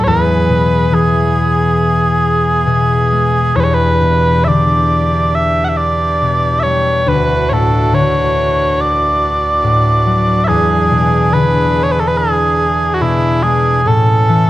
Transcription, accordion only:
0, 0, Header, 1, 2, 480
1, 0, Start_track
1, 0, Tempo, 855920
1, 30, Time_signature, 4, 2, 24, 8
1, 990, Tempo, 895522
1, 2910, Tempo, 865801
1, 3870, Tempo, 847458
1, 8068, End_track
2, 0, Start_track
2, 0, Title_t, "Accordion"
2, 0, Program_c, 0, 21
2, 0, Note_on_c, 0, 52, 65
2, 34, Note_on_c, 0, 68, 75
2, 35, Note_on_c, 0, 59, 60
2, 1936, Note_off_c, 0, 59, 0
2, 1936, Note_off_c, 0, 68, 0
2, 1955, Note_on_c, 0, 62, 60
2, 1960, Note_on_c, 0, 67, 70
2, 3854, Note_off_c, 0, 67, 0
2, 3880, Note_on_c, 0, 66, 73
2, 5785, Note_off_c, 0, 66, 0
2, 5804, Note_on_c, 0, 68, 76
2, 7682, Note_off_c, 0, 62, 0
2, 7684, Note_off_c, 0, 52, 0
2, 7686, Note_off_c, 0, 68, 0
2, 7705, Note_on_c, 0, 61, 64
2, 7710, Note_on_c, 0, 52, 69
2, 7712, Note_on_c, 0, 69, 74
2, 8068, Note_off_c, 0, 52, 0
2, 8068, Note_off_c, 0, 61, 0
2, 8068, Note_off_c, 0, 69, 0
2, 8068, End_track
0, 0, End_of_file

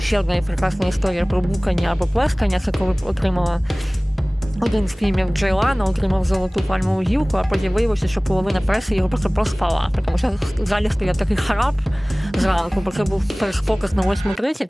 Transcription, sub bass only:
0, 0, Header, 1, 2, 480
1, 0, Start_track
1, 0, Key_signature, -2, "minor"
1, 0, Tempo, 480000
1, 1302, Time_signature, 4, 2, 24, 8
1, 14357, End_track
2, 0, Start_track
2, 0, Title_t, "Sub bass"
2, 0, Program_c, 0, 38
2, 101, Note_on_c, 0, 31, 99
2, 304, Note_off_c, 0, 31, 0
2, 581, Note_on_c, 0, 31, 84
2, 693, Note_off_c, 0, 31, 0
2, 958, Note_on_c, 0, 31, 104
2, 1043, Note_off_c, 0, 31, 0
2, 1197, Note_on_c, 0, 29, 91
2, 1283, Note_off_c, 0, 29, 0
2, 1541, Note_on_c, 0, 31, 100
2, 1653, Note_off_c, 0, 31, 0
2, 1678, Note_on_c, 0, 31, 80
2, 1763, Note_off_c, 0, 31, 0
2, 2021, Note_on_c, 0, 31, 102
2, 2261, Note_on_c, 0, 29, 98
2, 2276, Note_off_c, 0, 31, 0
2, 2373, Note_off_c, 0, 29, 0
2, 2397, Note_on_c, 0, 34, 102
2, 2589, Note_off_c, 0, 34, 0
2, 2637, Note_on_c, 0, 31, 82
2, 2723, Note_off_c, 0, 31, 0
2, 2878, Note_on_c, 0, 31, 101
2, 2963, Note_off_c, 0, 31, 0
2, 2981, Note_on_c, 0, 29, 96
2, 3093, Note_off_c, 0, 29, 0
2, 3117, Note_on_c, 0, 31, 86
2, 3203, Note_off_c, 0, 31, 0
2, 3461, Note_on_c, 0, 31, 103
2, 3573, Note_off_c, 0, 31, 0
2, 3596, Note_on_c, 0, 31, 80
2, 3682, Note_off_c, 0, 31, 0
2, 3941, Note_on_c, 0, 31, 100
2, 4144, Note_off_c, 0, 31, 0
2, 4420, Note_on_c, 0, 31, 83
2, 4533, Note_off_c, 0, 31, 0
2, 4796, Note_on_c, 0, 31, 105
2, 4882, Note_off_c, 0, 31, 0
2, 5037, Note_on_c, 0, 29, 90
2, 5122, Note_off_c, 0, 29, 0
2, 5381, Note_on_c, 0, 31, 99
2, 5493, Note_off_c, 0, 31, 0
2, 5517, Note_on_c, 0, 31, 78
2, 5603, Note_off_c, 0, 31, 0
2, 5861, Note_on_c, 0, 31, 101
2, 6102, Note_on_c, 0, 29, 98
2, 6117, Note_off_c, 0, 31, 0
2, 6214, Note_off_c, 0, 29, 0
2, 6236, Note_on_c, 0, 34, 104
2, 6334, Note_off_c, 0, 34, 0
2, 6340, Note_on_c, 0, 26, 82
2, 6453, Note_off_c, 0, 26, 0
2, 6820, Note_on_c, 0, 43, 99
2, 6932, Note_off_c, 0, 43, 0
2, 7300, Note_on_c, 0, 31, 96
2, 7412, Note_off_c, 0, 31, 0
2, 7436, Note_on_c, 0, 31, 78
2, 7522, Note_off_c, 0, 31, 0
2, 7780, Note_on_c, 0, 31, 102
2, 7984, Note_off_c, 0, 31, 0
2, 8261, Note_on_c, 0, 31, 83
2, 8373, Note_off_c, 0, 31, 0
2, 8637, Note_on_c, 0, 31, 98
2, 8723, Note_off_c, 0, 31, 0
2, 8878, Note_on_c, 0, 29, 90
2, 8963, Note_off_c, 0, 29, 0
2, 9221, Note_on_c, 0, 31, 99
2, 9333, Note_off_c, 0, 31, 0
2, 9358, Note_on_c, 0, 31, 81
2, 9443, Note_off_c, 0, 31, 0
2, 9702, Note_on_c, 0, 31, 101
2, 9941, Note_on_c, 0, 29, 97
2, 9956, Note_off_c, 0, 31, 0
2, 10053, Note_off_c, 0, 29, 0
2, 10078, Note_on_c, 0, 34, 103
2, 10269, Note_off_c, 0, 34, 0
2, 10318, Note_on_c, 0, 31, 86
2, 10403, Note_off_c, 0, 31, 0
2, 10556, Note_on_c, 0, 31, 100
2, 10642, Note_off_c, 0, 31, 0
2, 10662, Note_on_c, 0, 29, 99
2, 10774, Note_off_c, 0, 29, 0
2, 10798, Note_on_c, 0, 31, 85
2, 10883, Note_off_c, 0, 31, 0
2, 11142, Note_on_c, 0, 31, 98
2, 11254, Note_off_c, 0, 31, 0
2, 11277, Note_on_c, 0, 31, 80
2, 11363, Note_off_c, 0, 31, 0
2, 11622, Note_on_c, 0, 31, 102
2, 11824, Note_off_c, 0, 31, 0
2, 12102, Note_on_c, 0, 31, 85
2, 12214, Note_off_c, 0, 31, 0
2, 12478, Note_on_c, 0, 31, 103
2, 12563, Note_off_c, 0, 31, 0
2, 12718, Note_on_c, 0, 29, 90
2, 12803, Note_off_c, 0, 29, 0
2, 13061, Note_on_c, 0, 31, 100
2, 13173, Note_off_c, 0, 31, 0
2, 13198, Note_on_c, 0, 31, 78
2, 13283, Note_off_c, 0, 31, 0
2, 13541, Note_on_c, 0, 31, 104
2, 13781, Note_on_c, 0, 29, 98
2, 13796, Note_off_c, 0, 31, 0
2, 13893, Note_off_c, 0, 29, 0
2, 13916, Note_on_c, 0, 34, 102
2, 14108, Note_off_c, 0, 34, 0
2, 14157, Note_on_c, 0, 31, 84
2, 14243, Note_off_c, 0, 31, 0
2, 14357, End_track
0, 0, End_of_file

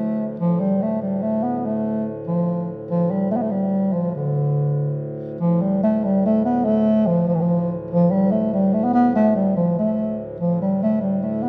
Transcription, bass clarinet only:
0, 0, Header, 1, 2, 480
1, 0, Start_track
1, 0, Tempo, 416089
1, 445, Time_signature, 6, 3, 24, 8
1, 13247, End_track
2, 0, Start_track
2, 0, Title_t, "Bass clarinet"
2, 0, Program_c, 0, 71
2, 0, Note_on_c, 0, 57, 89
2, 268, Note_off_c, 0, 57, 0
2, 458, Note_on_c, 0, 53, 83
2, 694, Note_on_c, 0, 55, 79
2, 711, Note_off_c, 0, 53, 0
2, 951, Note_on_c, 0, 57, 87
2, 968, Note_off_c, 0, 55, 0
2, 1165, Note_off_c, 0, 57, 0
2, 1172, Note_on_c, 0, 55, 73
2, 1411, Note_on_c, 0, 57, 81
2, 1428, Note_off_c, 0, 55, 0
2, 1657, Note_on_c, 0, 59, 75
2, 1675, Note_off_c, 0, 57, 0
2, 1816, Note_off_c, 0, 59, 0
2, 1816, Note_on_c, 0, 59, 58
2, 1907, Note_on_c, 0, 57, 87
2, 1924, Note_off_c, 0, 59, 0
2, 2383, Note_off_c, 0, 57, 0
2, 2623, Note_on_c, 0, 53, 75
2, 3126, Note_off_c, 0, 53, 0
2, 3352, Note_on_c, 0, 53, 88
2, 3592, Note_on_c, 0, 55, 77
2, 3609, Note_off_c, 0, 53, 0
2, 3817, Note_off_c, 0, 55, 0
2, 3824, Note_on_c, 0, 57, 79
2, 3883, Note_on_c, 0, 59, 73
2, 3900, Note_off_c, 0, 57, 0
2, 3947, Note_on_c, 0, 57, 72
2, 3964, Note_off_c, 0, 59, 0
2, 4049, Note_on_c, 0, 55, 78
2, 4066, Note_off_c, 0, 57, 0
2, 4531, Note_on_c, 0, 53, 78
2, 4548, Note_off_c, 0, 55, 0
2, 4779, Note_off_c, 0, 53, 0
2, 4792, Note_on_c, 0, 50, 75
2, 5705, Note_off_c, 0, 50, 0
2, 6240, Note_on_c, 0, 53, 93
2, 6478, Note_on_c, 0, 55, 81
2, 6496, Note_off_c, 0, 53, 0
2, 6714, Note_off_c, 0, 55, 0
2, 6730, Note_on_c, 0, 57, 96
2, 6971, Note_on_c, 0, 55, 86
2, 6988, Note_off_c, 0, 57, 0
2, 7201, Note_off_c, 0, 55, 0
2, 7219, Note_on_c, 0, 57, 96
2, 7429, Note_off_c, 0, 57, 0
2, 7446, Note_on_c, 0, 59, 95
2, 7672, Note_on_c, 0, 57, 110
2, 7689, Note_off_c, 0, 59, 0
2, 8153, Note_on_c, 0, 53, 95
2, 8170, Note_off_c, 0, 57, 0
2, 8384, Note_off_c, 0, 53, 0
2, 8391, Note_on_c, 0, 53, 91
2, 8471, Note_on_c, 0, 52, 77
2, 8488, Note_off_c, 0, 53, 0
2, 8550, Note_on_c, 0, 53, 85
2, 8567, Note_off_c, 0, 52, 0
2, 8929, Note_off_c, 0, 53, 0
2, 9125, Note_on_c, 0, 53, 102
2, 9361, Note_on_c, 0, 55, 87
2, 9378, Note_off_c, 0, 53, 0
2, 9594, Note_on_c, 0, 57, 98
2, 9611, Note_off_c, 0, 55, 0
2, 9829, Note_off_c, 0, 57, 0
2, 9846, Note_on_c, 0, 55, 89
2, 10077, Note_on_c, 0, 57, 82
2, 10094, Note_off_c, 0, 55, 0
2, 10197, Note_on_c, 0, 59, 94
2, 10214, Note_off_c, 0, 57, 0
2, 10302, Note_off_c, 0, 59, 0
2, 10309, Note_on_c, 0, 59, 98
2, 10529, Note_off_c, 0, 59, 0
2, 10565, Note_on_c, 0, 57, 95
2, 10777, Note_off_c, 0, 57, 0
2, 10796, Note_on_c, 0, 55, 80
2, 11011, Note_off_c, 0, 55, 0
2, 11034, Note_on_c, 0, 53, 78
2, 11249, Note_off_c, 0, 53, 0
2, 11293, Note_on_c, 0, 57, 78
2, 11777, Note_off_c, 0, 57, 0
2, 12004, Note_on_c, 0, 53, 89
2, 12212, Note_off_c, 0, 53, 0
2, 12249, Note_on_c, 0, 55, 73
2, 12454, Note_off_c, 0, 55, 0
2, 12489, Note_on_c, 0, 57, 90
2, 12693, Note_off_c, 0, 57, 0
2, 12709, Note_on_c, 0, 55, 76
2, 12921, Note_off_c, 0, 55, 0
2, 12952, Note_on_c, 0, 57, 79
2, 13186, Note_on_c, 0, 59, 87
2, 13203, Note_off_c, 0, 57, 0
2, 13247, Note_off_c, 0, 59, 0
2, 13247, End_track
0, 0, End_of_file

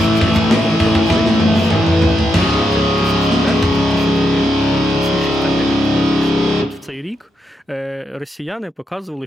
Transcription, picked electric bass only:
0, 0, Header, 1, 2, 480
1, 0, Start_track
1, 0, Key_signature, 4, "minor"
1, 0, Tempo, 588235
1, 892, Tempo, 621762
1, 1852, Tempo, 643777
1, 1853, Time_signature, 4, 2, 24, 8
1, 6614, End_track
2, 0, Start_track
2, 0, Title_t, "Picked electric bass"
2, 0, Program_c, 0, 34
2, 0, Note_on_c, 0, 33, 80
2, 135, Note_off_c, 0, 33, 0
2, 174, Note_on_c, 0, 33, 92
2, 375, Note_off_c, 0, 33, 0
2, 403, Note_on_c, 0, 33, 92
2, 611, Note_off_c, 0, 33, 0
2, 652, Note_on_c, 0, 33, 81
2, 859, Note_off_c, 0, 33, 0
2, 896, Note_on_c, 0, 33, 81
2, 1095, Note_off_c, 0, 33, 0
2, 1126, Note_on_c, 0, 30, 89
2, 1330, Note_off_c, 0, 30, 0
2, 1359, Note_on_c, 0, 33, 81
2, 1778, Note_off_c, 0, 33, 0
2, 1855, Note_on_c, 0, 25, 83
2, 4989, Note_off_c, 0, 25, 0
2, 6614, End_track
0, 0, End_of_file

